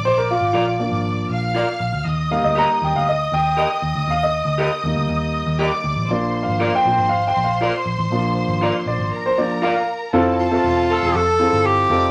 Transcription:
<<
  \new Staff \with { instrumentName = "String section" } { \time 4/4 \key bes \mixolydian \tempo 4 = 119 <d'' d'''>2~ <d'' d'''>8 <f'' f'''>4. | <ees'' ees'''>1~ | <ees'' ees'''>2. <d'' d'''>4 | <c'' c'''>1~ |
<c'' c'''>2 <bes' bes''>2 | \key f \major <a' a''>2. r8 <d'' d'''>8 | }
  \new Staff \with { instrumentName = "Clean electric guitar" } { \time 4/4 \key bes \mixolydian r4 <f' bes' d''>8 r4. <f' bes' d''>8 r8 | r4 <g' bes' ees''>8 r4. <g' bes' ees''>8 r8 | r4 <g' bes' ees''>8 r4. <g' bes' ees''>8 r8 | r4 <f' bes' d''>8 r4. <f' bes' d''>8 r8 |
r4 <f' bes' d''>8 r4. <f' bes' d''>8 r8 | \key f \major r1 | }
  \new Staff \with { instrumentName = "Tenor saxophone" } { \time 4/4 \key bes \mixolydian r1 | r1 | r1 | r1 |
r1 | \key f \major r8 f'4. a'4 g'4 | }
  \new Staff \with { instrumentName = "Horn section" } { \time 4/4 \key bes \mixolydian r1 | r1 | r1 | r1 |
r1 | \key f \major <a f' a'>16 r4 r16 <a f' a'>8. r4. r16 | }
  \new Staff \with { instrumentName = "Upright piano" } { \time 4/4 \key bes \mixolydian c''16 bes'16 f'4. r2 | r8 f''16 ees''16 bes''8 g''16 f''16 ees''8 g''4. | f''16 ees''4. r2 r16 | \tuplet 3/2 { d''4 f''8~ f''8 g''4 f''8 g''8 f''8~ } f''16 r8. |
r4. d''8. c''16 d''8 f''8 r8 | \key f \major <c' e' f' a'>8 r16 <c' f' a' e''>4~ <c' f' a' e''>16 r8 <c' e' f' aes' a'>4 <c' ees' f' a'>8 | }
  \new Staff \with { instrumentName = "Upright piano" } { \time 4/4 \key bes \mixolydian r4. <f bes d'>4. r4 | r8 <g bes ees'>4. r2 | r4. <g bes ees'>2~ <g bes ees'>8 | <f bes d'>4. <f bes d'>8 r2 |
<f bes d'>2~ <f bes d'>8 <f bes d'>8 r4 | \key f \major r1 | }
  \new Staff \with { instrumentName = "Picked electric bass" } { \clef bass \time 4/4 \key bes \mixolydian bes,,8. aes,,16 bes,,8. aes,,8. bes,,8. r16 bes,,16 d,16 | ees,8. d,8 r16 ees,16 d,8. ees,8. r16 ees,16 d,16 | ees,8. d,8 r16 ees,16 d,16 ees,8. ees,8 r16 d,16 a,,16 | bes,,8. aes,,8 r16 bes,,16 aes,,8. bes,,8. r16 bes,,16 a,,16 |
bes,,8. aes,,8 r16 bes,,16 aes,,16 r2 | \key f \major f,,4 e,,8. e,,16 f,,8. g,,8. f,,8 | }
>>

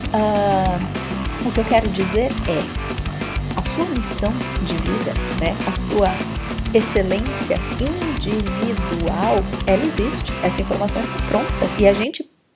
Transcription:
<<
  \new Staff \with { instrumentName = "Overdriven electric guitar" } { \clef bass \time 4/4 \key c \lydian \tempo 4 = 199 <g, d>8 <g, d>8 <g, d>8 <g, d>8 <g, d>8 <g, d>8 <c g c'>8 <c g>8 | <d, a, d>8 <d, a,>8 <d, a, d>8 <d, a,>8 <d, a,>8 <d, a, d>8 <d, a,>8 <d, a,>8 | <g, d g>8 <g, d>8 <g, d g>8 <g, d>8 <g, d>8 <g, d g>8 <g, d>8 <g, d>8 | <c g c'>8 <c g>8 <c g c'>8 <c g>8 <c g>8 <c g c'>8 <c g>8 <c g>8 |
<b, fis b>8 <b, fis>8 <b, fis b>8 <b, fis>8 <b, fis>8 <b, fis b>8 <b, fis>8 <b, fis>8 | <d, a, d>8 <d, a,>8 <d, a, d>8 <d, a,>8 <d, a,>8 <d, a, d>8 <d, a,>8 <d, a,>8 | <g, d g>8 <g, d>8 <g, d g>8 <g, d>8 <g, d>8 <g, d g>8 <g, d>8 <g, d>8 | <c g c'>8 <c g>8 <c g c'>8 <c g>8 <c g>8 <c g c'>8 <c g>8 <c g>8 |
<b, fis b>8 <b, fis>8 <b, fis b>8 <b, fis>8 <c g c'>8 <c g c'>8 <c g>8 <c g>8 | <c g c'>8 <c g c'>8 <c g c'>8 <c g c'>8 <c g c'>8 <c g c'>8 <c g c'>8 <c g c'>8 | }
  \new Staff \with { instrumentName = "Picked electric bass" } { \clef bass \time 4/4 \key c \lydian g,,4 g,,8 g,,8 e,8 g,,8 c,8 c,8 | d,,8 a,,8 d,,8 d,,8 d,,8 d,,8 d,,8 a,,8 | g,,8 e,8 g,,8 g,,8 g,,8 g,,8 g,,4 | c,8 g,8 c,8 c,8 c,8 c,8 c,8 a,,8 |
b,,8 a,8 b,,8 b,,8 b,,8 b,,8 b,,4 | d,,8 a,,8 d,,8 d,,8 d,,8 d,,8 d,,8 d,8 | g,,8 e,8 g,,8 g,,8 g,,8 g,,8 b,,4 | c,8 g,8 c,8 c,8 c,8 c,8 c,8 c,8 |
b,,8 a,8 b,,8 b,,8 c,8 c,8 c,4 | c,8 c,8 c,8 c8 c,4 c,8 a,8 | }
  \new DrumStaff \with { instrumentName = "Drums" } \drummode { \time 4/4 <cymc bd>4 <cymc sn>4 <bd sn>4 sn8 sn8 | <cymc bd>8 sn8 <cymc bd>8 sn16 bd16 <cymc bd>8 sn8 <cymc bd>8 sn16 bd16 | <cymc bd>8 sn8 <cymc bd>8 sn16 bd16 <cymc bd>8 sn8 <cymc bd>8 sn16 bd16 | <cymc bd>8 sn8 <cymc bd>8 sn16 bd16 <cymc bd>8 sn8 <cymc bd>8 sn16 bd16 |
<cymc bd>8 sn8 <cymc bd>8 sn16 bd16 <cymc bd>8 sn8 <cymc bd>8 sn16 bd16 | <cymc bd>8 sn8 <cymc bd>8 sn16 bd16 <cymc bd>8 sn8 <cymc bd>8 sn16 bd16 | <cymc bd>8 sn8 <cymc bd>8 sn16 bd16 <cymc bd>8 sn8 <cymc bd>8 sn16 bd16 | <cymc bd>8 sn8 <cymc bd>8 sn16 bd16 <cymc bd>8 sn8 <cymc bd>8 sn16 bd16 |
<cymc bd>8 sn8 <cymc bd>8 sn16 bd16 <bd sn>8 sn8 <bd sn>8 sn8 | <cymc bd>8 sn8 <cymc bd>8 sn8 <cymc bd>8 sn8 <cymc bd>8 sn8 | }
>>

